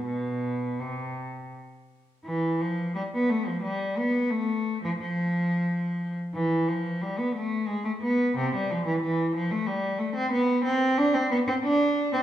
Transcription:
0.06 B2
0.80 C3
2.25 E3
2.61 F3
2.95 G3
3.14 B3
3.30 A3
3.47 F3
3.63 G3
3.98 B3
4.31 A3
4.83 F3
4.99 F3
6.34 E3
6.68 F3
7.02 G3
7.19 B3
7.35 A3
7.67 G#3
7.85 A3
8.02 B3
8.37 C3
8.55 G3
8.71 F3
8.86 E3
9.02 E3
9.35 F3
9.51 A3
9.67 G3
9.99 A3
10.16 C4
10.32 B3
10.64 C4
10.98 D4
11.15 C4
11.31 B3
11.48 C4
11.64 D4
12.13 C4

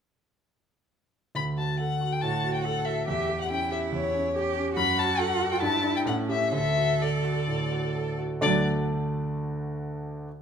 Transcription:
1.35 D2 B5
1.57 F#4 A5
1.79 A4 F#5
2.01 F#4
2.12 G5
2.21 A2 F#4 A5
2.44 F#4
2.54 G5
2.64 A4 F#5
2.85 F#4 E5
3.07 E2 G4 E5
3.29 G4
3.40 F#5
3.50 C#4 E4 G5
3.71 G4 E5
3.92 E2 C#5
4.14 C#4
4.35 G4
4.56 C#4
4.76 F#2 F#4 B5
4.98 F#4 A5
5.19 A4 F#5
5.40 F#4
5.52 G5
5.60 G2 E4 A5
5.83 D4 E4
5.96 G5
6.05 A2 C#4 F#5
6.28 C#4 G4 E5
6.52 D2 A4 E5
6.77 F#4
7.01 A4 D5
7.24 F#4
7.48 A2
7.72 F#4
7.95 A4
8.19 F#4
8.41 D2 D3 F#3 A3 D4 F#4 D5

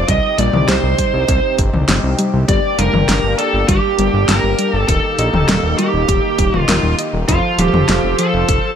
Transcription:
0.08 C2 C3 G3 C4 D#4 G4 D#5, kick, closed hi-hat
0.38 A#1 G3 D5, closed hi-hat
0.53 C2, mid tom
0.68 C2 G4 C5, snare, closed hi-hat
0.83 C2
0.98 G3, kick, closed hi-hat
1.14 C2
1.28 C2 C5, kick, closed hi-hat
1.58 G1 D#5, kick, closed hi-hat
1.74 C2, mid tom
1.88 G1 G3, snare, closed hi-hat
2.04 C2
2.19 G3, closed hi-hat
2.34 C2
2.48 G1 A#3 D4 G4 D5, kick, closed hi-hat
2.78 F1 G3 A#4, closed hi-hat
2.94 G1, mid tom
3.09 G1 A#4, snare, closed hi-hat
3.24 G1
3.38 A4 D5, closed hi-hat
3.54 G1
3.68 G1 G3 G4, kick, closed hi-hat
3.99 G1 G3, closed hi-hat
4.14 G1
4.28 G1 G4 A#4, snare, closed hi-hat
4.44 G1
4.59 G3, closed hi-hat
4.72 G1 A4
4.88 D#1 D#3 A#3 D#4 A4 A#4, kick, closed hi-hat
5.18 A#1 D#5, closed hi-hat
5.33 D#1, mid tom
5.48 D#1 G3, snare, closed hi-hat
5.63 D#1
5.78 G3 G4, closed hi-hat
5.94 D#1
6.08 D#1 G4, kick, closed hi-hat
6.38 D#1 G3, kick, closed hi-hat
6.53 D#1, mid tom
6.58 F4
6.68 D#1 A#4, snare, closed hi-hat
6.83 D#1
6.99 D#5, closed hi-hat
7.13 D#1
7.28 F1 F3 F4 A4 C5, kick, closed hi-hat
7.58 D#1 F3 G4, closed hi-hat
7.74 F1, mid tom
7.89 F1 F4, snare, closed hi-hat
8.04 F1
8.19 F3 A4, closed hi-hat
8.34 F1
8.49 F1 A4, kick, closed hi-hat

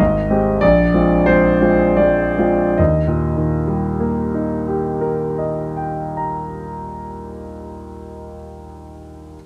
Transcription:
0.00 G#1 D#5
0.30 G#3 C4 G4
0.61 A#1 D5
0.94 G#3 C4 F4
1.26 G#3 C4 F4 C5
1.61 G#3 C4 F4
1.97 G#3 C4 F4 D5
2.38 G#3 C4 F4
2.78 D#2 D#5
3.07 A#2
3.36 D#3
3.67 G3
4.00 A#3
4.34 D#4
4.68 G4
5.01 A#4
5.38 D#5
5.77 G5
6.17 A#5

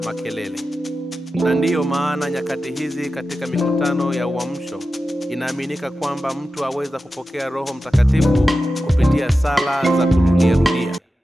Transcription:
Already playing: E3 C4 D4 B4
0.02 cabasa
0.17 cabasa
0.30 cabasa
0.44 cabasa
0.57 cabasa
0.72 cabasa
0.85 cabasa
1.12 cabasa
1.26 cabasa
1.34 F3 C4
1.39 E4 A4, cabasa
1.66 cabasa
1.81 cabasa
1.93 cabasa
2.21 cabasa
2.36 cabasa
2.49 cabasa
2.63 cabasa
2.76 cabasa
2.91 cabasa
3.03 cabasa
3.31 cabasa
3.45 cabasa
3.53 F3 D4
3.58 E4 C5, cabasa
3.85 cabasa
4.00 cabasa
4.12 cabasa
4.40 cabasa
4.54 cabasa
4.67 cabasa
4.81 cabasa
4.93 cabasa
5.08 cabasa
5.21 cabasa
5.48 cabasa
5.63 cabasa
5.76 cabasa
6.03 cabasa
6.17 cabasa
6.30 cabasa
6.57 cabasa
6.71 cabasa
6.84 cabasa
6.99 cabasa
7.12 cabasa
7.26 cabasa
7.39 cabasa
7.66 cabasa
7.81 cabasa
7.93 C2, kick, cabasa
8.08 cabasa
8.17 E3 C4
8.21 D4 B4, cabasa
8.35 G1, kick, cabasa
8.48 cross-stick, cabasa
8.63 cabasa
8.76 cabasa
8.90 kick, cabasa
9.00 C2 E3 C4 D4 C5, cabasa
9.18 cabasa
9.30 kick, cabasa
9.46 cabasa
9.58 cross-stick, cabasa
9.73 cabasa
9.83 F3 C4 E4 C5, cabasa, claves
10.00 cabasa
10.11 F2, kick, cabasa
10.26 cabasa
10.35 F3 C4
10.40 E4 A4, cabasa
10.53 F1, cabasa
10.66 cross-stick, cabasa
10.81 cabasa
10.93 cabasa

